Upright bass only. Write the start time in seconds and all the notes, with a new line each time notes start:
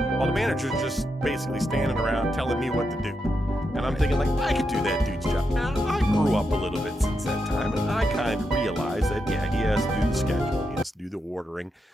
Already playing: C2
0.35 G2
0.98 C3
1.23 C2
1.61 C2
1.73 G#1
1.98 G1
2.36 D2
2.99 G2
3.24 G1
3.62 G1
3.74 F1
3.99 F1
4.37 C2
5.00 F2
5.25 F1
5.63 F1
5.76 D2
6.01 G#1
6.39 D#2
7.01 G#2
7.26 G#1
7.63 G#1
7.75 G#1
8.01 G1
8.39 D2
9.01 G2
9.27 G1
9.64 G1
9.76 F1
10.02 C2
10.39 G2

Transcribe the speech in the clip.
while the manager's just basically standing around telling me what to do. And I'm Right. thinking like I could do that dude's job. Now I grew up a little bit since that time and I kind of realized that yeah, he has to do the schedule and he has to do the ordering